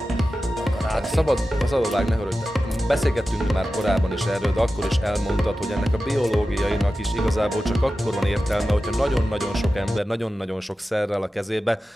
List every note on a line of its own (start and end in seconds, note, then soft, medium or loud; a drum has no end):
0.00 9.98 A#5 medium
0.10 0.16 A#1 loud
0.10 open hi-hat soft
0.10 percussion blips medium
0.19 kick loud
0.19 percussion blips medium
0.33 0.36 A#4 medium
0.33 cross-stick medium
0.43 0.52 A#1 loud
0.43 0.47 F4 medium
0.43 open hi-hat medium
0.43 cabasa soft
0.57 0.66 A#3 medium
0.57 0.66 F4 medium
0.57 0.64 A#4 medium
0.57 0.66 A#4 loud
0.57 open hi-hat soft
0.57 cabasa soft
0.66 0.73 C#5 loud
0.66 kick loud
0.66 cross-stick medium
0.80 0.85 A#4 medium
0.80 kick medium
0.80 percussion blips medium
0.80 cabasa soft
0.90 1.00 F1 medium
0.90 0.97 F5 loud
0.90 open hi-hat medium
1.04 percussion blips medium
1.04 cabasa soft
1.14 kick loud
1.28 1.30 A#4 medium
1.28 percussion blips medium
1.28 cabasa soft
1.37 1.47 A#1 loud
1.37 1.44 C5 medium
1.37 open hi-hat loud
1.37 ride medium
1.37 cabasa soft
1.51 1.66 G#1 loud
1.51 1.56 C#5 medium
1.51 cross-stick medium
1.61 1.71 A#4 medium
1.61 kick loud
1.61 cross-stick loud
1.75 1.80 F4 medium
1.85 1.97 A#3 medium
1.85 1.97 F4 medium
1.85 1.97 A#4 medium
1.85 1.89 A#5 medium
1.85 open hi-hat medium
1.85 ride medium
1.85 percussion blips medium
1.85 cabasa soft
1.99 2.05 A#1 loud
1.99 percussion blips medium
1.99 percussion blips loud
2.08 kick loud
2.32 2.41 A#2 medium
2.32 open hi-hat medium
2.32 ride medium
2.46 2.49 A#4 medium
2.46 open hi-hat soft
2.46 percussion blips medium
2.46 cabasa soft
2.56 2.62 C5 medium
2.56 kick loud
2.56 cross-stick loud
2.69 2.76 G#1 medium
2.69 2.74 C#5 medium
2.79 2.89 A#1 medium
2.79 2.89 A#4 medium
2.79 open hi-hat medium
2.79 ride medium
2.93 3.00 A#1 medium
2.93 2.98 F4 medium
2.93 cross-stick medium
2.93 percussion blips medium
3.03 3.07 A#5 medium
3.03 kick loud
3.03 percussion blips medium
3.17 cabasa soft
3.26 3.36 A#1 loud
3.26 open hi-hat medium
3.26 ride medium
3.26 cabasa soft
3.40 3.55 G#1 loud
3.40 cross-stick medium
3.40 percussion blips medium
3.50 kick loud
3.50 cross-stick loud
3.64 3.67 A#4 medium
3.64 percussion blips medium
3.74 3.86 A#3 medium
3.74 3.86 F4 medium
3.74 3.86 A#4 medium
3.74 3.80 C5 medium
3.74 open hi-hat loud
3.74 ride medium
3.74 percussion blips medium
3.74 cabasa soft
3.88 3.94 A#1 loud
3.88 3.92 C#5 medium
3.88 percussion blips medium
3.88 percussion blips loud
3.97 4.07 A#4 medium
3.97 kick loud
4.11 4.16 F4 medium
4.11 cross-stick medium
4.21 4.30 A#2 medium
4.21 4.25 A#5 medium
4.21 open hi-hat medium
4.21 ride medium
4.21 percussion blips medium
4.21 cabasa soft
4.35 open hi-hat soft
4.35 cabasa soft
4.45 kick loud
4.45 cross-stick loud
4.58 4.65 G#1 medium
4.58 kick medium
4.58 cabasa soft
4.68 4.78 A#1 medium
4.68 open hi-hat medium
4.68 ride medium
4.82 4.89 A#1 medium
4.82 4.85 A#4 medium
4.82 percussion blips medium
4.82 cabasa soft
4.92 4.98 C5 medium
4.92 kick loud
5.06 5.10 C#5 medium
5.06 cabasa soft
5.15 5.25 A#1 loud
5.15 5.25 A#4 medium
5.15 open hi-hat loud
5.15 ride medium
5.15 cabasa soft
5.29 5.44 G#1 loud
5.29 5.34 F4 medium
5.29 cross-stick medium
5.39 5.43 A#5 medium
5.39 kick loud
5.39 cross-stick loud
5.39 percussion blips medium
5.63 5.75 A#3 medium
5.63 5.75 F4 medium
5.63 5.75 A#4 medium
5.63 open hi-hat loud
5.63 ride medium
5.63 cabasa soft
5.77 5.83 A#1 loud
5.77 percussion blips medium
5.77 percussion blips loud
5.86 kick loud
6.00 6.03 A#4 medium
6.00 percussion blips medium
6.10 6.19 A#2 medium
6.10 6.16 C5 medium
6.10 open hi-hat loud
6.10 ride medium
6.24 6.28 C#5 medium
6.24 open hi-hat soft
6.24 cabasa soft
6.33 6.43 A#4 medium
6.33 kick loud
6.33 cross-stick medium
6.47 6.54 G#1 medium
6.47 6.52 F4 medium
6.57 6.67 A#1 medium
6.57 6.61 A#5 medium
6.57 open hi-hat loud
6.57 ride medium
6.57 percussion blips medium
6.71 6.78 A#1 medium
6.71 cross-stick medium
6.71 percussion blips medium
6.81 kick loud
6.95 cabasa soft
7.04 7.14 A#1 loud
7.04 open hi-hat loud
7.04 ride medium
7.04 cabasa soft
7.18 7.33 G#1 loud
7.18 7.21 A#4 medium
7.18 cross-stick medium
7.18 percussion blips medium
7.28 7.34 C5 medium
7.28 kick loud
7.28 cross-stick medium
7.42 7.46 C#5 medium
7.42 percussion blips medium
7.52 7.64 A#3 medium
7.52 7.64 F4 medium
7.52 7.64 A#4 medium
7.52 7.61 A#4 medium
7.52 open hi-hat loud
7.52 ride medium
7.52 percussion blips medium
7.52 cabasa soft
7.65 7.72 A#1 loud
7.65 7.70 F4 medium
7.65 percussion blips medium
7.75 7.79 A#5 medium
7.75 kick loud
7.75 percussion blips medium
7.89 cross-stick medium
7.99 8.08 A#2 medium
7.99 open hi-hat loud
7.99 ride medium
7.99 cabasa soft
8.13 8.21 A#3 loud
8.13 8.21 F4 medium
8.13 8.21 A#4 loud
8.13 open hi-hat soft
8.13 cabasa soft
8.22 kick loud
8.22 cross-stick medium
8.36 8.43 G#1 medium
8.36 8.39 A#4 medium
8.36 kick medium
8.36 percussion blips medium
8.36 cabasa soft
8.46 8.56 A#1 medium
8.46 8.53 C5 medium
8.46 open hi-hat loud
8.46 ride medium
8.60 8.67 A#1 medium
8.60 8.65 C#5 medium
8.60 percussion blips medium
8.60 cabasa soft
8.70 8.79 A#4 medium
8.70 kick loud
8.84 8.88 F4 medium
8.84 percussion blips medium
8.84 cabasa soft
8.93 9.03 A#1 loud
8.93 8.97 A#5 medium
8.93 open hi-hat medium
8.93 ride medium
8.93 cabasa soft
9.07 9.22 G#1 loud
9.07 cross-stick medium
9.17 kick loud
9.17 cross-stick medium
9.41 9.53 A#3 medium
9.41 9.53 F4 medium
9.41 9.53 A#4 medium
9.41 open hi-hat medium
9.41 ride medium
9.41 percussion blips medium
9.41 cabasa soft
9.54 9.61 A#1 loud
9.54 9.57 A#4 medium
9.54 percussion blips medium
9.64 9.71 C5 medium
9.64 kick loud
9.78 9.83 C#5 medium
9.88 9.97 A#2 medium
9.88 9.98 A#4 medium
9.88 open hi-hat medium
9.88 ride medium